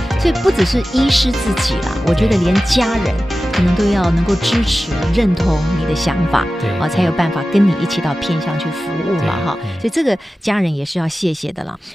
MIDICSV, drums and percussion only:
0, 0, Header, 1, 2, 480
1, 0, Start_track
1, 0, Tempo, 491803
1, 1064, Time_signature, 4, 2, 24, 8
1, 9973, End_track
2, 0, Start_track
2, 0, Title_t, "Drums"
2, 103, Note_on_c, 9, 36, 117
2, 105, Note_on_c, 9, 42, 68
2, 116, Note_on_c, 9, 82, 36
2, 200, Note_off_c, 9, 36, 0
2, 202, Note_off_c, 9, 42, 0
2, 214, Note_off_c, 9, 82, 0
2, 230, Note_on_c, 9, 42, 37
2, 327, Note_off_c, 9, 42, 0
2, 342, Note_on_c, 9, 82, 90
2, 344, Note_on_c, 9, 46, 105
2, 440, Note_off_c, 9, 82, 0
2, 442, Note_off_c, 9, 46, 0
2, 470, Note_on_c, 9, 42, 39
2, 471, Note_on_c, 9, 39, 35
2, 472, Note_on_c, 9, 82, 54
2, 568, Note_off_c, 9, 42, 0
2, 569, Note_off_c, 9, 39, 0
2, 569, Note_off_c, 9, 82, 0
2, 582, Note_on_c, 9, 82, 40
2, 583, Note_on_c, 9, 36, 107
2, 584, Note_on_c, 9, 42, 69
2, 586, Note_on_c, 9, 39, 115
2, 679, Note_off_c, 9, 82, 0
2, 680, Note_off_c, 9, 36, 0
2, 682, Note_off_c, 9, 42, 0
2, 683, Note_off_c, 9, 39, 0
2, 709, Note_on_c, 9, 63, 91
2, 709, Note_on_c, 9, 64, 77
2, 710, Note_on_c, 9, 42, 40
2, 806, Note_off_c, 9, 63, 0
2, 806, Note_off_c, 9, 64, 0
2, 807, Note_off_c, 9, 42, 0
2, 823, Note_on_c, 9, 46, 106
2, 827, Note_on_c, 9, 82, 86
2, 921, Note_off_c, 9, 46, 0
2, 925, Note_off_c, 9, 82, 0
2, 944, Note_on_c, 9, 82, 56
2, 949, Note_on_c, 9, 42, 40
2, 1042, Note_off_c, 9, 82, 0
2, 1046, Note_off_c, 9, 42, 0
2, 1060, Note_on_c, 9, 82, 38
2, 1063, Note_on_c, 9, 36, 118
2, 1063, Note_on_c, 9, 42, 68
2, 1158, Note_off_c, 9, 82, 0
2, 1160, Note_off_c, 9, 36, 0
2, 1161, Note_off_c, 9, 42, 0
2, 1189, Note_on_c, 9, 42, 43
2, 1287, Note_off_c, 9, 42, 0
2, 1303, Note_on_c, 9, 46, 102
2, 1303, Note_on_c, 9, 63, 89
2, 1313, Note_on_c, 9, 82, 92
2, 1400, Note_off_c, 9, 63, 0
2, 1401, Note_off_c, 9, 46, 0
2, 1410, Note_off_c, 9, 82, 0
2, 1430, Note_on_c, 9, 82, 45
2, 1528, Note_off_c, 9, 82, 0
2, 1542, Note_on_c, 9, 36, 102
2, 1544, Note_on_c, 9, 42, 70
2, 1545, Note_on_c, 9, 39, 115
2, 1545, Note_on_c, 9, 82, 36
2, 1640, Note_off_c, 9, 36, 0
2, 1641, Note_off_c, 9, 42, 0
2, 1643, Note_off_c, 9, 39, 0
2, 1643, Note_off_c, 9, 82, 0
2, 1669, Note_on_c, 9, 42, 43
2, 1767, Note_off_c, 9, 42, 0
2, 1776, Note_on_c, 9, 82, 86
2, 1783, Note_on_c, 9, 46, 97
2, 1874, Note_off_c, 9, 82, 0
2, 1881, Note_off_c, 9, 46, 0
2, 1908, Note_on_c, 9, 42, 42
2, 1908, Note_on_c, 9, 63, 67
2, 1913, Note_on_c, 9, 82, 50
2, 2006, Note_off_c, 9, 42, 0
2, 2006, Note_off_c, 9, 63, 0
2, 2011, Note_off_c, 9, 82, 0
2, 2022, Note_on_c, 9, 36, 117
2, 2023, Note_on_c, 9, 42, 74
2, 2120, Note_off_c, 9, 36, 0
2, 2120, Note_off_c, 9, 42, 0
2, 2149, Note_on_c, 9, 42, 39
2, 2246, Note_off_c, 9, 42, 0
2, 2259, Note_on_c, 9, 82, 81
2, 2263, Note_on_c, 9, 46, 104
2, 2357, Note_off_c, 9, 82, 0
2, 2360, Note_off_c, 9, 46, 0
2, 2387, Note_on_c, 9, 82, 45
2, 2388, Note_on_c, 9, 42, 41
2, 2485, Note_off_c, 9, 82, 0
2, 2486, Note_off_c, 9, 42, 0
2, 2503, Note_on_c, 9, 36, 106
2, 2503, Note_on_c, 9, 42, 67
2, 2504, Note_on_c, 9, 39, 124
2, 2507, Note_on_c, 9, 82, 40
2, 2600, Note_off_c, 9, 36, 0
2, 2600, Note_off_c, 9, 42, 0
2, 2602, Note_off_c, 9, 39, 0
2, 2604, Note_off_c, 9, 82, 0
2, 2629, Note_on_c, 9, 42, 41
2, 2629, Note_on_c, 9, 63, 97
2, 2726, Note_off_c, 9, 42, 0
2, 2727, Note_off_c, 9, 63, 0
2, 2742, Note_on_c, 9, 46, 108
2, 2747, Note_on_c, 9, 82, 92
2, 2840, Note_off_c, 9, 46, 0
2, 2844, Note_off_c, 9, 82, 0
2, 2869, Note_on_c, 9, 42, 40
2, 2870, Note_on_c, 9, 82, 55
2, 2966, Note_off_c, 9, 42, 0
2, 2968, Note_off_c, 9, 82, 0
2, 2981, Note_on_c, 9, 82, 35
2, 2983, Note_on_c, 9, 36, 115
2, 2983, Note_on_c, 9, 42, 73
2, 3079, Note_off_c, 9, 82, 0
2, 3080, Note_off_c, 9, 36, 0
2, 3081, Note_off_c, 9, 42, 0
2, 3109, Note_on_c, 9, 42, 41
2, 3206, Note_off_c, 9, 42, 0
2, 3222, Note_on_c, 9, 82, 88
2, 3223, Note_on_c, 9, 63, 95
2, 3224, Note_on_c, 9, 46, 105
2, 3319, Note_off_c, 9, 82, 0
2, 3321, Note_off_c, 9, 63, 0
2, 3322, Note_off_c, 9, 46, 0
2, 3350, Note_on_c, 9, 42, 43
2, 3353, Note_on_c, 9, 82, 56
2, 3447, Note_off_c, 9, 42, 0
2, 3451, Note_off_c, 9, 82, 0
2, 3463, Note_on_c, 9, 36, 97
2, 3463, Note_on_c, 9, 42, 72
2, 3464, Note_on_c, 9, 39, 122
2, 3467, Note_on_c, 9, 82, 39
2, 3561, Note_off_c, 9, 36, 0
2, 3561, Note_off_c, 9, 42, 0
2, 3562, Note_off_c, 9, 39, 0
2, 3565, Note_off_c, 9, 82, 0
2, 3589, Note_on_c, 9, 42, 41
2, 3686, Note_off_c, 9, 42, 0
2, 3702, Note_on_c, 9, 82, 97
2, 3703, Note_on_c, 9, 46, 102
2, 3704, Note_on_c, 9, 64, 85
2, 3799, Note_off_c, 9, 82, 0
2, 3801, Note_off_c, 9, 46, 0
2, 3802, Note_off_c, 9, 64, 0
2, 3830, Note_on_c, 9, 42, 42
2, 3830, Note_on_c, 9, 63, 68
2, 3833, Note_on_c, 9, 82, 54
2, 3927, Note_off_c, 9, 42, 0
2, 3927, Note_off_c, 9, 63, 0
2, 3931, Note_off_c, 9, 82, 0
2, 3943, Note_on_c, 9, 36, 115
2, 3944, Note_on_c, 9, 42, 75
2, 3948, Note_on_c, 9, 82, 40
2, 4041, Note_off_c, 9, 36, 0
2, 4041, Note_off_c, 9, 42, 0
2, 4046, Note_off_c, 9, 82, 0
2, 4070, Note_on_c, 9, 42, 42
2, 4167, Note_off_c, 9, 42, 0
2, 4184, Note_on_c, 9, 46, 102
2, 4194, Note_on_c, 9, 82, 93
2, 4282, Note_off_c, 9, 46, 0
2, 4291, Note_off_c, 9, 82, 0
2, 4310, Note_on_c, 9, 42, 42
2, 4311, Note_on_c, 9, 39, 39
2, 4314, Note_on_c, 9, 82, 52
2, 4408, Note_off_c, 9, 42, 0
2, 4409, Note_off_c, 9, 39, 0
2, 4412, Note_off_c, 9, 82, 0
2, 4424, Note_on_c, 9, 36, 107
2, 4425, Note_on_c, 9, 42, 75
2, 4426, Note_on_c, 9, 39, 124
2, 4426, Note_on_c, 9, 82, 38
2, 4522, Note_off_c, 9, 36, 0
2, 4523, Note_off_c, 9, 42, 0
2, 4524, Note_off_c, 9, 39, 0
2, 4524, Note_off_c, 9, 82, 0
2, 4550, Note_on_c, 9, 42, 42
2, 4550, Note_on_c, 9, 63, 90
2, 4550, Note_on_c, 9, 64, 78
2, 4648, Note_off_c, 9, 42, 0
2, 4648, Note_off_c, 9, 63, 0
2, 4648, Note_off_c, 9, 64, 0
2, 4664, Note_on_c, 9, 46, 109
2, 4664, Note_on_c, 9, 82, 87
2, 4762, Note_off_c, 9, 46, 0
2, 4762, Note_off_c, 9, 82, 0
2, 4789, Note_on_c, 9, 82, 50
2, 4790, Note_on_c, 9, 42, 42
2, 4791, Note_on_c, 9, 64, 86
2, 4887, Note_off_c, 9, 82, 0
2, 4888, Note_off_c, 9, 42, 0
2, 4888, Note_off_c, 9, 64, 0
2, 4904, Note_on_c, 9, 36, 114
2, 4904, Note_on_c, 9, 38, 81
2, 5002, Note_off_c, 9, 36, 0
2, 5002, Note_off_c, 9, 38, 0
2, 5270, Note_on_c, 9, 36, 114
2, 5270, Note_on_c, 9, 49, 86
2, 5367, Note_off_c, 9, 36, 0
2, 5368, Note_off_c, 9, 49, 0
2, 9973, End_track
0, 0, End_of_file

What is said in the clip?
所以不只是医师自己啦，我觉得连家人可能都要能够支持、认同你的想法，对啊，才有办法跟你一起到偏乡去服务嘛，哈。所以这个家人也是要谢谢的啦。